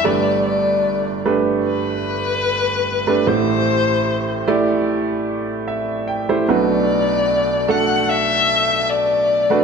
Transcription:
<<
  \new Staff \with { instrumentName = "Violin" } { \time 4/4 \key g \major \tempo 4 = 75 d''8 d''4 r8 b'2 | c''4. r2 r8 | d''4. fis''8 e''4 d''4 | }
  \new Staff \with { instrumentName = "Upright piano" } { \time 4/4 \key g \major << { r1 | r2. e''8 g''8 | r1 | } \\ { <a d' g' b'>4~ <a d' g' b'>16 r16 <a d' g' b'>4.~ <a d' g' b'>16 r8 <a d' g' b'>16 | <a e' g' c''>4~ <a e' g' c''>16 r16 <a e' g' d''>4.~ <a e' g' d''>16 r8 <a e' g' c''>16 | <a d' fis' b'>4~ <a d' fis' b'>16 r16 <a d' fis' a'>4.~ <a d' fis' a'>16 r8 <a d' fis' b'>16 | } >> }
  \new Staff \with { instrumentName = "Upright piano" } { \clef bass \time 4/4 \key g \major <g,, g,>1 | <a,, a,>1 | <b,, b,>1 | }
>>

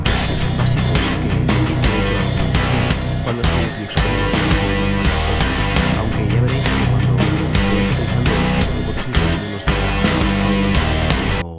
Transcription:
<<
  \new Staff \with { instrumentName = "Distorted electric guitar" } { \clef bass \time 4/4 \tempo 4 = 84 b,,16 b,,16 b,,16 b,,16 b,,16 c,16 b,,16 b,,16 b,,16 b,,16 g,8 b,,16 b,,16 b,,8 | b,,8 r16 e,16 r8 g,8 b,,16 g,8. dis,8 c,16 g,16 | b,,16 b,,16 b,,16 b,,16 b,,16 c,16 b,,16 b,,16 b,,16 b,,16 g,8 b,,16 b,,16 b,,8 | b,,8 r16 e,16 r8 g,8 b,,16 g,8. dis,8 c,16 g,16 | }
  \new Staff \with { instrumentName = "Distorted electric guitar" } { \clef bass \time 4/4 b,,16 b,,16 b,,16 b,,16 b,,16 c,16 b,,16 b,,16 b,,16 b,,16 g,8 b,,16 b,,16 b,,8 | b,,8 r16 e,16 r8 g,8 b,,16 g,8. dis,8 c,16 g,16 | b,,16 b,,16 b,,16 b,,16 b,,16 c,16 b,,16 b,,16 b,,16 b,,16 g,8 b,,16 b,,16 b,,8 | b,,8 r16 e,16 r8 g,8 b,,16 g,8. dis,8 c,16 g,16 | }
  \new Staff \with { instrumentName = "Distorted electric guitar" } { \clef bass \time 4/4 b,,16 b,,16 b,,16 b,,16 b,,16 c,16 b,,16 b,,16 b,,16 b,,16 g,8 b,,16 b,,16 b,,8 | b,,8 r16 e,16 r8 g,8 b,,16 g,8. dis,8 c,16 g,16 | b,,16 b,,16 b,,16 b,,16 b,,16 c,16 b,,16 b,,16 b,,16 b,,16 g,8 b,,16 b,,16 b,,8 | b,,8 r16 e,16 r8 g,8 b,,16 g,8. dis,8 c,16 g,16 | }
  \new Staff \with { instrumentName = "Picked electric bass" } { \clef bass \time 4/4 b,,,16 b,,,16 b,,,16 b,,,16 b,,,16 c,,16 b,,,16 b,,,16 b,,,16 b,,,16 g,,8 b,,,16 b,,,16 b,,,8 | b,,,8 r16 e,,16 r8 g,,8 b,,,16 g,,8. dis,,8 c,,16 g,,16 | b,,,16 b,,,16 b,,,16 b,,,16 b,,,16 c,,16 b,,,16 b,,,16 b,,,16 b,,,16 g,,8 b,,,16 b,,,16 b,,,8 | b,,,8 r16 e,,16 r8 g,,8 b,,,16 g,,8. dis,,8 c,,16 g,,16 | }
  \new DrumStaff \with { instrumentName = "Drums" } \drummode { \time 4/4 <cymc bd>4 cymc16 bd8. <cymc sn>8 bd8 cymc8 bd8 | <cymc bd>8. bd16 cymc8 bd8 <cymc sn>16 bd8. <cymc bd>8 bd8 | <cymc bd>4 cymc16 bd8. <cymc sn>8 bd8 cymc8 bd8 | <cymc bd>8. bd16 cymc8 bd8 <cymc sn>16 bd8. <cymc bd>8 bd8 | }
>>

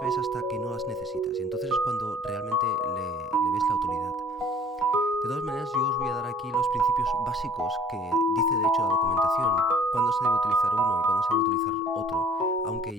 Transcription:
\new Staff \with { instrumentName = "Celesta" } { \time 3/4 \key b \major \tempo 4 = 112 << { b''2 r4 | dis'''4. cis'''4. | b''8 b''4. fis''8. b''16 | dis'''4. cis'''4. |
b''8 b''4. fis''4 | b''8 ais''8 b''8 cis'''8 dis'''8 cis'''16 e'''16 | dis'''8 b''8 dis'''8 dis'''8 b''8 dis'''8 | cis'''4. b''8 ais''4 | } \\ { \tuplet 3/2 { fis'8 b'8 cis''8 b'8 cis''8 b'8 fis'8 ais'8 <ais' cis''>8 } | b'4 <b' dis''>4 <b' dis''>4 | dis'4 <b' fis''>4 b'4 | gis'4 <b' gis''>4 <b' gis''>4 |
b'4 <dis'' gis''>4 <dis'' gis''>4 | e'4 <e'' gis''>4 <e'' gis''>4 | b'4 <dis'' fis''>4 <dis'' fis''>4 | e'4 <e'' gis''>4 <fis' cis'' fis''>4 | } >> }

